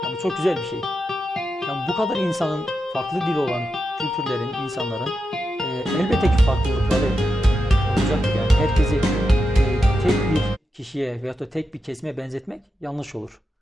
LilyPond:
<<
  \new Staff \with { instrumentName = "Clean electric guitar" } { \time 4/4 \key f \dorian \tempo 4 = 113 bes'8 g'8 bes'8 g'8 g'8 f'8 g'8 bes'8 | c''8 aes'8 c''8 g'8 g'8 f'8 g'8 bes'8 | aes'8 g'8 bes'8 aes'8 f'8 bes'8 aes'8 g'8 | bes'8 aes'8 c''8 aes'8 aes'8 g'8 aes'8 c''8 |
bes'8 aes'8 c''8 aes'8 aes'8 g'8 aes'8 c''8 | }
  \new Staff \with { instrumentName = "Analog synth pad" } { \time 4/4 \key f \dorian r1 | r1 | r1 | <aes bes c'>1~ |
<aes bes c'>1 | }
  \new Staff \with { instrumentName = "Picked electric bass" } { \clef bass \time 4/4 \key f \dorian r1 | r1 | r1 | aes,,8 r16 aes,,16 aes,,8 aes,,8 aes,,8 g,,8 aes,,8 aes,,8 |
aes,,8 r16 aes,,16 aes,,8 aes,,8 aes,,8 g,,8 aes,,8 aes,,8 | }
  \new DrumStaff \with { instrumentName = "Drums" } \drummode { \time 4/4 r4 r4 r4 r4 | r4 r4 r4 r4 | r4 r4 r4 sn8 toml16 tomfh16 | <bd cymr>8 cymr8 <cymr sn>8 cymr8 <bd cymr>8 <bd cymr>8 <cymr sn>8 cymr8 |
<bd cymr>8 <bd cymr>8 <cymr sn>8 <bd cymr>8 <bd cymr>8 <bd cymr>8 <cymr sn>8 cymr8 | }
>>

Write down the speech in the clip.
Yani bu çok güzel bir şey. Yani bu kadar insanın farklı dili olan kültürlerin, insanların e, elbette ki farklılıkları olacaktır. Yani herkesi e, tek bir kişiye veyahut da tek bir kesime benzetmek yanlış olur.